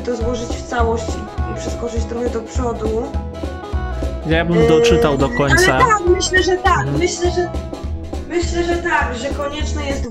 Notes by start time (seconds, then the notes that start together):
Already playing: C#4
0.09 E3 G#3 B3 E4 B4 E5 G#5, snare
0.19 B1 E2 B2 E3 G#3 B3 E4 B4 E5 G#5, kick, snare
0.38 E3 G#3 B3 E4 B4 E5 G#5, snare
0.49 E3 G#3 B3 E4 B4 E5 F#5, kick, snare, hi-hat pedal
0.68 E3 G#3 B3 E4 B4 E5 G#5, snare
0.77 E2 B2 E3 G#3 B3 E4 B4 E5 G#5, kick, snare
0.97 E3 G#3 B3 E4 B4 E5 G#5, snare
1.03 snare
1.07 E3 G#3 B3 E4 F#4 B4 E5 G#5, kick, snare, hi-hat pedal
1.25 E3 G#3 B3 E4 G#4 B4 E5 F#5, snare
1.36 B1 E2 B2 E3 G#3 B3 E4 F#4 B4 E5 G#5, kick, snare
1.55 E3 G#3 B3 E4 B4 E5 G#5, snare
1.62 snare
1.66 E3 G#3 B3 E4 B4 E5 G#5, kick, snare, hi-hat pedal
1.84 E3 G#3 B3 E4 B4 E5 G#5, snare
1.95 E2 B2 E3 G#3 B3 C#4 E4 B4 E5 G#5, kick, snare
2.14 E3 G#3 B3 E4 B4 E5 G#5, snare
2.24 E3 G#3 B3 C#4 E4 B4 E5 G#5, kick, snare, hi-hat pedal
2.44 E3 G#3 B3 E4 B4 E5 G#5, snare
2.55 B1 E2 B2 E3 G#3 B3 E4 B4 E5 G#5, kick, snare
2.72 E3 G#3 B3 E4 B4 E5 G#5, snare
2.83 E3 G#3 B3 E4 B4 E5 G#5, kick, snare, hi-hat pedal
3.01 G#3 B3 E4 B4 E5 G#5, snare
3.05 E3
3.12 E2 B2 E3 G#3 B3 E4 B4 E5 G#5, kick, snare
3.32 E3 G#3 B3 E4 B4 E5 G#5, snare
3.38 snare
3.42 E3 G#3 B3 E4 F#4 B4 E5 G#5, kick, snare, hi-hat pedal
3.61 E3 G#3 B3 E4 G#4 B4 E5 G#5, snare
3.68 B4, snare
3.72 B1 E2 B2 E3 G#3 B3 E4 F#4 E5 B5, kick, snare
3.91 E3 G#3 B3 E4 B4 E5 G#5, snare
3.97 snare
4.01 E3 G#3 B3 E4 B4 E5 B5, kick, snare, hi-hat pedal
4.20 E3 G#3 B3 E4 B4 E5 G#5, snare
4.26 snare
4.30 A1 A2 E3 A3 C#4 E4 C#5 E5 A5, kick, snare
4.50 A3 C#4 E4 C#5 E5 A5, snare
4.56 E3, snare
4.60 F#1 A3 C#4 E4 C#5, kick, snare, hi-hat pedal
4.78 A3 B3 C#4 E4 C#5 E5 A5, snare
4.88 G#1 A2 E3 A3 C#4 E4 C#5 E5, kick, snare
4.93 A5
5.07 A3 C#4 E4 C#5 E5 A5, snare
5.18 A1 E3 A3 C#4 E4 C#5 E5 A5, kick, snare, hi-hat pedal
5.38 A3 C#4 E4 C#5 E5 A5, snare
5.47 B1 B2 D#3 A3 B3 F#4 D#5 F#5 B5, kick, snare
5.66 A3 B3 D#4 F#4 D#5 F#5 B5, snare
5.77 D#3 A3 B3 F#4 D#5 F#5 B5, kick, snare, hi-hat pedal
5.96 A3 B3 F#4 G#4 D#5 F#5 B5, snare
6.05 F#1 B2 D#3 A3 B3 F#4 D#5 F#5 B5, kick, snare
6.24 A3 B3 D#4 F#4 D#5 F#5 B5, snare
6.36 A3 B3 F#5 B5, kick, snare, hi-hat pedal
6.54 A3 B3 F#4 D#5 F#5 B5, snare
6.64 E2 B2 E3 G#3 B3 E4 E5 G#5 B5, kick, snare
6.83 E3 G#3 B3 E4 E5 G#5 B5, snare
6.90 E3, snare
6.94 G#3 B3 E4 E5 G#5 B5, kick, snare, hi-hat pedal
7.12 E3 G#3 B3 E4 E5 G#5 D6, snare
7.24 B1 E2 B2 E3 G#3 B3 E4 E5 G#5 B5, kick, snare
7.42 E3 G#3 B3 E4 E5 G#5 C#6
7.53 E3 G#3 B3 E4 E5 B5, kick, snare, hi-hat pedal
7.71 E3 G#3 B3 E4 E5 G#5 D6, snare
7.82 E2 B2 E3 G#3 B3 E4, kick, snare
8.01 E3 G#3 B3 E4, snare
8.12 B2 E3 G#3 B3 E4, kick, snare, hi-hat pedal
8.31 C#3 E3 G#3 B3 E4, snare
8.42 B1 E2 B2 E3 G#3 B3 E4, kick, snare
8.61 E3 G#3 B3 E4, snare
8.71 E3 G#3 B3 E4, kick, snare, hi-hat pedal
8.90 E3 G#3 B3 E4, snare
8.96 snare
9.01 E2 B2 E3 G#3 B3 E4, kick, snare
9.20 E3 G#3 B3 E4, snare
9.30 E2 C#3 E3 G#3 B3 E4, kick, snare, hi-hat pedal
9.49 B2 E3 G#3 B3 E4, snare
9.59 D#2 E2 B2 C#3 E3 G#3 B3 E4, kick, snare
9.78 E3 G#3 B3 E4, snare
9.89 C#2 E3 G#3 B3 E4, kick, snare, hi-hat pedal